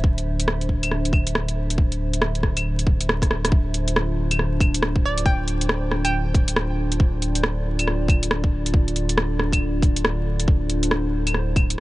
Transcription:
Already playing: D1 D3 D4 C5 E5
0.04 kick
0.18 closed hi-hat
0.40 closed hi-hat
0.48 cross-stick
0.61 closed hi-hat
0.69 kick
0.83 closed hi-hat, claves
0.91 cross-stick
1.05 closed hi-hat
1.13 kick, claves
1.27 closed hi-hat
1.35 cross-stick
1.48 closed hi-hat
1.70 closed hi-hat
1.78 kick
1.92 closed hi-hat
2.13 closed hi-hat
2.22 cross-stick
2.35 closed hi-hat
2.43 kick, cross-stick
2.57 closed hi-hat, claves
2.79 closed hi-hat
2.87 kick
3.00 closed hi-hat
3.09 cross-stick
3.22 kick, cross-stick, closed hi-hat
3.31 cross-stick
3.45 cross-stick, closed hi-hat
3.52 D1 D3 D4 F4 C5, kick
3.74 closed hi-hat
3.88 closed hi-hat
3.96 cross-stick
4.31 closed hi-hat, claves
4.39 cross-stick
4.60 kick, closed hi-hat, claves
4.74 closed hi-hat
4.82 cross-stick
4.96 kick
5.05 D5
5.18 closed hi-hat
5.26 G5, kick
5.48 closed hi-hat
5.61 closed hi-hat
5.69 cross-stick
5.91 cross-stick
6.05 G5, closed hi-hat, claves
6.34 kick, closed hi-hat
6.48 closed hi-hat
6.56 cross-stick
6.92 closed hi-hat
7.00 D5, kick
7.22 closed hi-hat
7.35 closed hi-hat
7.44 cross-stick
7.79 closed hi-hat, claves
7.88 cross-stick
8.08 kick, closed hi-hat, claves
8.23 closed hi-hat
8.31 cross-stick
8.44 kick
8.66 closed hi-hat
8.74 kick
8.88 closed hi-hat
8.96 closed hi-hat
9.09 closed hi-hat
9.18 cross-stick
9.39 cross-stick
9.53 kick, closed hi-hat, claves
9.82 kick, closed hi-hat
9.96 closed hi-hat
10.05 cross-stick
10.40 closed hi-hat
10.48 D1 E4 C5, kick
10.70 closed hi-hat
10.83 closed hi-hat
10.91 cross-stick
11.27 closed hi-hat, claves
11.34 cross-stick
11.56 kick, closed hi-hat, claves
11.70 closed hi-hat

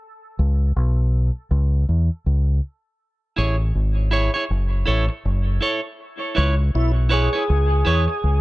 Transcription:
0.39 C#2
0.76 B1
1.51 C#2
1.89 E2
2.26 C#2
3.36 A1 E4 G#4 C#5
3.75 G#1
4.11 E4 G#4 C#5
4.34 E4 G#4 C#5
4.50 F#1
4.86 A1 E4 A4 C#5
5.10 muted clean electric guitar stroke
5.25 F#1
5.61 E4 A4 C#5
6.35 C#2 E4 B4 C#5
6.75 B1 E4
7.09 E4 G#4 B4 C#5
7.33 E4 B4 C#5
7.50 C#2
7.85 E2 E4 B4 C#5
8.08 muted clean electric guitar stroke
8.24 C#2

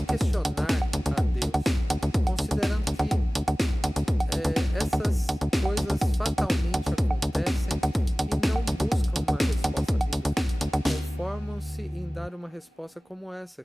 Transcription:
0.09 D2, closed hi-hat, low woodblock
0.21 kick, closed hi-hat
0.33 closed hi-hat
0.45 D2, open hi-hat, low woodblock
0.57 D2, closed hi-hat
0.69 kick, snare, closed hi-hat
0.82 low woodblock
0.93 D2, open hi-hat
1.06 D2, closed hi-hat
1.18 kick, closed hi-hat, low woodblock
1.42 D2, open hi-hat
1.54 D2, closed hi-hat, low woodblock
1.66 kick, snare, closed hi-hat
1.90 D2, open hi-hat, low woodblock
2.03 D2, closed hi-hat
2.14 kick, closed hi-hat
2.27 closed hi-hat, low woodblock
2.39 D2, open hi-hat
2.51 D2, closed hi-hat
2.63 kick, snare, closed hi-hat, low woodblock
2.87 D2, open hi-hat
2.99 D2, closed hi-hat, low woodblock
3.11 kick, closed hi-hat, low woodblock
3.35 D2, open hi-hat
3.48 D2, closed hi-hat, low woodblock
3.60 kick, snare, closed hi-hat
3.84 D2, open hi-hat, low woodblock
3.96 D2, closed hi-hat
4.08 kick, closed hi-hat
4.20 closed hi-hat, low woodblock
4.32 D2, open hi-hat
4.45 D2, closed hi-hat
4.56 kick, snare, closed hi-hat, low woodblock
4.80 D2, open hi-hat
4.93 D2, closed hi-hat, low woodblock
5.05 kick, closed hi-hat
5.29 D2, open hi-hat, low woodblock
5.41 D2, closed hi-hat
5.53 kick, snare, closed hi-hat
5.65 low woodblock
5.77 D2, open hi-hat
5.90 D2, closed hi-hat
6.01 kick, closed hi-hat, low woodblock
6.14 closed hi-hat
6.26 D2, open hi-hat
6.38 D2, closed hi-hat, low woodblock
6.50 kick, snare, closed hi-hat
6.74 D2, open hi-hat, low woodblock
6.86 D2, closed hi-hat
6.98 kick, closed hi-hat
7.11 low woodblock
7.22 D2, open hi-hat
7.35 D2, closed hi-hat
7.46 kick, snare, closed hi-hat, low woodblock
7.71 D2, open hi-hat
7.83 D2, closed hi-hat, low woodblock
7.95 kick, closed hi-hat
8.07 closed hi-hat
8.19 D2, open hi-hat, low woodblock
8.32 D2, closed hi-hat
8.43 kick, snare, closed hi-hat
8.56 low woodblock
8.67 D2, open hi-hat
8.80 D2, closed hi-hat
8.92 kick, closed hi-hat, low woodblock
9.04 closed hi-hat
9.16 D2, open hi-hat
9.28 D2, closed hi-hat, low woodblock
9.40 kick, snare, closed hi-hat
9.52 closed hi-hat
9.64 D2, open hi-hat, low woodblock
9.77 D2, closed hi-hat
9.88 kick, closed hi-hat
10.01 closed hi-hat, low woodblock
10.13 D2, open hi-hat
10.25 D2, closed hi-hat
10.37 kick, snare, closed hi-hat, low woodblock
10.49 closed hi-hat
10.61 D2, open hi-hat
10.73 D2, closed hi-hat, low woodblock
10.85 D2, snare

